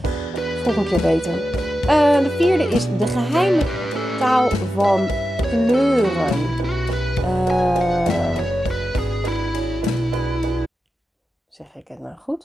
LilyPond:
<<
  \new Staff \with { instrumentName = "Lead electric guitar" } { \time 12/8 \key e \mixolydian \tempo 4. = 67 r8 b'8 g'8 b'4 b'2 r4 <fis' d''>8 | <g' b'>8 <cis' a'>8 a'8 r8 e''4 cis''8 a'8 fis'8 e'8 fis'8 b'8 | r8 gis''8 fis''8 e''8 cis''8 b'8 gis'8 e'2~ e'8 | }
  \new Staff \with { instrumentName = "Grand piano" } { \time 12/8 \key e \mixolydian <d' fis' gis' b'>8 <d' fis' gis' b'>8 <d' fis' gis' b'>8 <d' fis' gis' b'>8 <d' fis' gis' cis''>8 <d' fis' gis' b'>8 <d' fis' gis' cis''>8 <d' fis' gis' b'>8 <d' fis' gis' b'>8 <d' fis' gis' d''>8 <d' fis' gis' b'>8 <d' fis' gis' b'>8 | <cis' e' g' b'>8 <cis' e' g' b'>8 <cis' e' g' b'>8 <cis' e' g' b'>8 <cis' e' g' b'>8 <cis' e' g' b'>8 <cis' e' g' b'>8 <cis' e' g' b'>8 <cis' e' g' b'>8 <cis' e' g' b'>8 <cis' e' g' b'>8 <cis' e' g' b'>8 | <d' fis' gis' b'>8 <d' fis' gis' b'>8 <d' fis' gis' b'>8 <d' fis' gis' b'>8 <d' fis' gis' b'>8 <d' fis' gis' b'>8 <d' fis' gis' b'>8 <d' fis' gis' b'>8 <d' fis' gis' cis''>8 <d' fis' gis' b'>8 <d' fis' gis' b'>8 <d' fis' gis' b'>8 | }
  \new Staff \with { instrumentName = "Upright bass" } { \clef bass \time 12/8 \key e \mixolydian e,4. d,4. fis,4. b,4. | a,4. g,4. e,4. b,,4. | e,,4. fis,,4. gis,,4. b,,4. | }
  \new DrumStaff \with { instrumentName = "Drums" } \drummode { \time 12/8 <cymc bd>8 cymr8 cymr8 <cymr sn>8 cymr8 <bd cymr sn>8 <bd cymr>8 cymr8 cymr8 <cymr sn>8 cymr8 cymr8 | <bd cymr>8 cymr8 cymr8 <cymr sn>8 cymr8 <bd cymr>8 <bd cymr>8 cymr8 cymr8 <cymr sn>8 cymr8 <cymr sn>8 | <bd cymr>8 cymr8 cymr8 <cymr sn>8 cymr8 <bd cymr>8 <bd cymr>8 cymr8 cymr8 <cymr sn>8 cymr8 cymr8 | }
>>